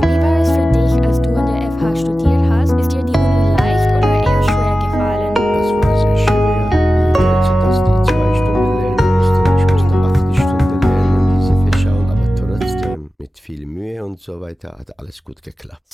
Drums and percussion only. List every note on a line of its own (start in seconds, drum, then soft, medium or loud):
3.59 cajon bass loud
4.03 cajon slap soft
4.48 cajon slap medium
4.92 cajon slap soft
5.38 cajon slap soft
5.83 cajon bass medium
6.28 cajon slap medium
6.73 cajon slap soft
7.18 cajon slap soft
7.64 cajon slap soft
8.09 cajon slap medium
8.54 cajon slap soft
8.76 cajon slap soft
8.99 cajon bass medium
8.99 cajon slap soft
9.45 cajon slap medium
9.69 cajon slap medium
9.91 cajon slap soft
10.15 cajon bass medium
10.37 cajon bass medium
10.60 cajon bass medium
10.82 cajon bass medium
11.28 cajon slap soft
11.73 cajon slap loud
12.16 cajon slap soft
12.38 cajon slap soft
12.61 cajon slap soft
12.61 cajon slap medium
12.83 cajon slap medium